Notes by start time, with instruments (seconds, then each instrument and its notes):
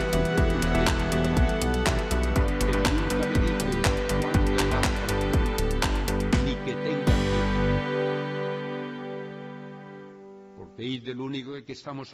Already playing: string section E3 G3 B3 B4 F#5
0.01 closed hi-hat
0.13 analog synth bass E1, electric grand piano E3 B3 F#4 G4 E5, closed hi-hat
0.25 closed hi-hat
0.37 analog synth bass E1, electric grand piano E3 B3 F#4 G4 E5, string section A4, kick, closed hi-hat
0.50 closed hi-hat
0.62 analog synth bass E1, closed hi-hat
0.74 analog synth bass E1, electric grand piano E3 B3 F#4 G4 E5, closed hi-hat
0.87 analog synth bass E1, kick, clap, closed hi-hat
1.00 closed hi-hat
1.12 analog synth bass E1, electric grand piano E3 B3 F#4 G4 E5, closed hi-hat
1.24 closed hi-hat
1.37 analog synth bass B1, kick, closed hi-hat
1.49 closed hi-hat
1.62 analog synth bass B1, closed hi-hat
1.74 closed hi-hat
1.86 analog synth bass B1, electric grand piano E3 B3 F#4 G4 E5, kick, clap, closed hi-hat
1.99 closed hi-hat
2.11 analog synth bass B1, electric grand piano G2 B3 F#4 G4 E5, closed hi-hat
2.23 closed hi-hat
2.36 analog synth bass G1, electric grand piano G2 G3 B3 D4 B4, string section D3 G3 G4 B4, kick, closed hi-hat
2.48 closed hi-hat
2.61 analog synth bass G1, closed hi-hat
2.73 analog synth bass G1, electric grand piano G2 G3 B3 D4 B4, closed hi-hat
2.85 analog synth bass G1, kick, clap, closed hi-hat
2.98 closed hi-hat
3.10 analog synth bass G1, electric grand piano G2 G3 B3 D4 B4, closed hi-hat
3.23 closed hi-hat
3.35 analog synth bass D1, kick, closed hi-hat
3.47 closed hi-hat
3.60 analog synth bass D1, closed hi-hat
3.72 closed hi-hat
3.85 analog synth bass G1, electric grand piano G2 G3 B3 D4 B4, kick, clap, closed hi-hat
3.97 closed hi-hat
4.09 analog synth bass G1, electric grand piano G2 G3 B3 D4 B4, closed hi-hat
4.22 closed hi-hat
4.34 analog synth bass G1, electric grand piano G2 G3 B3 D4 B4, string section A4, kick, closed hi-hat
4.47 closed hi-hat
4.59 analog synth bass G1, clap, closed hi-hat
4.71 analog synth bass G1, electric grand piano G2 G3 B3 D4 B4, closed hi-hat
4.84 analog synth bass G1, kick, clap, closed hi-hat
4.96 closed hi-hat
5.09 analog synth bass G1, electric grand piano G2 G3 B3 D4 B4, closed hi-hat
5.21 closed hi-hat
5.33 analog synth bass D1, kick, closed hi-hat
5.46 closed hi-hat
5.58 analog synth bass D1, closed hi-hat
5.71 closed hi-hat
5.83 analog synth bass G1, electric grand piano G2 G3 B3 D4 B4, kick, clap, closed hi-hat
5.95 closed hi-hat
6.08 analog synth bass G1, electric grand piano G2 G3 B3 D4 B4, closed hi-hat
6.20 closed hi-hat
6.33 analog synth bass G1, string section D3 G3 B3 G4 B4, electric grand piano G3 B3 D4 B4, kick, snare
7.07 analog synth bass G1, electric grand piano G3 B3 D4 B4, kick, crash